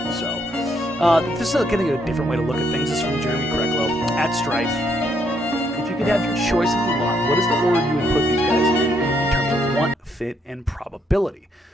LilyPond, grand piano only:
\new Staff \with { instrumentName = "Grand piano" } { \time 4/4 \key bes \minor \tempo 4 = 120 <bes,, bes,>4 <bes des' bes'>4 <bes,, bes,>4 <bes des' bes'>4 | <ees, ees>4 <bes ees' bes'>4 <ees, ees>4 <bes ees' bes'>4 | <bes,, bes,>4 <bes des' bes'>4 <bes,, bes,>4 <bes des' bes'>4 | <bes,, bes,>4 <bes d' aes'>4 <bes,, bes,>4 <bes d' aes'>4 |
<ees, ees>4 <bes ees' bes'>4 <des, des>4 <bes f' bes'>4 | }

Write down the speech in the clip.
So uh, this is kind of a different way to look at things. This is from Jeremy Kreklow at Strife. If you could have your choice of the lot, what is the order you would put these guys in in terms of want, fit, and probability?